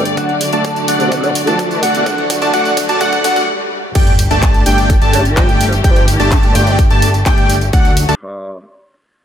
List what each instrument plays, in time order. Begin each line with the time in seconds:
Already playing: clean electric guitar G2 D3 G3 A3 D4, string section D3 A3 A4 D5, riser
0.05 closed hi-hat, tambourine
0.16 clean electric guitar D3 F#3 A3 D4, supersaw synth A3 D4 F#4 D5 F#5, string section F#4, analog synth lead F#5, kick, closed hi-hat, tambourine
0.29 closed hi-hat
0.41 open hi-hat, tambourine
0.53 supersaw synth A3 D4 F#4 D5 A5, analog synth lead A5, closed hi-hat, tambourine
0.64 kick, closed hi-hat, tambourine
0.76 closed hi-hat, tambourine
0.88 supersaw synth A3 D4 F#4 D5 F#5, analog synth lead F#5, open hi-hat, tambourine
1.00 closed hi-hat, tambourine
1.11 clean electric guitar D3 F#3 A3 D4, supersaw synth A3 D4 F#4 D5 F#5, analog synth lead F#5, kick, closed hi-hat, tambourine
1.24 closed hi-hat, tambourine
1.35 open hi-hat, tambourine
1.47 supersaw synth A3 D4 F#4 D5 A5, analog synth lead A5, closed hi-hat, tambourine
1.59 kick, closed hi-hat, tambourine
1.71 closed hi-hat, tambourine
1.83 supersaw synth A3 D4 F#4 D5 F#5, analog synth lead F#5, open hi-hat, tambourine
1.95 closed hi-hat, tambourine
2.05 clean electric guitar D3 F#3 A3 D4, supersaw synth A3 D4 F#4 D5 F#5, analog synth lead F#5, kick, closed hi-hat, tambourine
2.18 closed hi-hat
2.30 kick, open hi-hat, tambourine
2.42 supersaw synth A3 D4 F#4 D5 A5, analog synth lead A5, closed hi-hat, tambourine
2.52 clean electric guitar D3 F#3 A3 D4, supersaw synth A3 D4 F#4 D5 F#5, analog synth lead F#5, kick, closed hi-hat, tambourine
2.65 closed hi-hat, tambourine
2.77 kick, open hi-hat, tambourine
2.89 supersaw synth A3 D4 F#4 D5 A5, analog synth lead A5, closed hi-hat, tambourine
3.00 clean electric guitar D3 F#3 A3 D4, supersaw synth A3 D4 F#4 D5 F#5, analog synth lead F#5, kick, closed hi-hat, tambourine, swell
3.13 kick, closed hi-hat, tambourine
3.23 clean electric guitar D3 F#3 A3 D4, supersaw synth A3 D4 F#4 D5 F#5, analog synth lead F#5, kick, open hi-hat, tambourine
3.36 kick, closed hi-hat, tambourine
3.95 analog synth bass G1, string section D3 G3 A3 G4, supersaw synth A3 D4 G4 D5 G5, analog synth lead G5, kick, closed hi-hat, tambourine, crash, sub drop
4.07 closed hi-hat, tambourine
4.19 open hi-hat, tambourine
4.31 analog synth bass G1, supersaw synth A3 D4 G4 D5 A5, analog synth lead A5, closed hi-hat, tambourine
4.43 kick, clap, closed hi-hat, tambourine
4.54 closed hi-hat, tambourine
4.66 analog synth bass G1, supersaw synth A3 D4 G4 D5 G5, analog synth lead G5, open hi-hat, tambourine
4.78 closed hi-hat, tambourine
4.90 kick, closed hi-hat, tambourine
5.02 analog synth bass G1, supersaw synth A3 D4 G4 D5 A5, analog synth lead A5, closed hi-hat, tambourine
5.13 open hi-hat, tambourine
5.25 closed hi-hat, tambourine
5.37 analog synth bass G1, supersaw synth A3 D4 G4 D5 G5, analog synth lead G5, kick, clap, closed hi-hat, tambourine
5.49 closed hi-hat, tambourine
5.61 open hi-hat, tambourine
5.72 closed hi-hat, tambourine
5.84 analog synth bass G1, supersaw synth A3 D4 G4 D5 G5, analog synth lead G5, kick, closed hi-hat, tambourine
5.96 closed hi-hat, tambourine
6.08 open hi-hat, tambourine
6.20 analog synth bass G1, supersaw synth A3 D4 G4 D5 A5, analog synth lead A5, closed hi-hat, tambourine
6.31 kick, clap, closed hi-hat, tambourine
6.43 closed hi-hat, tambourine
6.55 analog synth bass G1, supersaw synth A3 D4 G4 D5 G5, analog synth lead G5, open hi-hat, tambourine
6.67 closed hi-hat, tambourine
6.79 kick, closed hi-hat, tambourine
6.90 analog synth bass G1, supersaw synth A3 D4 G4 D5 A5, analog synth lead A5, closed hi-hat, tambourine
7.02 open hi-hat, tambourine
7.14 closed hi-hat, tambourine
7.26 analog synth bass G1, supersaw synth A3 D4 G4 D5 G5, analog synth lead G5, kick, clap, closed hi-hat, tambourine
7.38 closed hi-hat, tambourine
7.50 open hi-hat, tambourine
7.61 closed hi-hat, tambourine
7.73 analog synth bass D2, string section F#3 A3 F#4, supersaw synth A3 D4 F#4 D5 F#5, analog synth lead F#5, kick, closed hi-hat, tambourine
7.85 closed hi-hat, tambourine
7.97 open hi-hat, tambourine
8.09 analog synth bass D2, supersaw synth A3 D4 F#4 D5 A5, analog synth lead A5, closed hi-hat, tambourine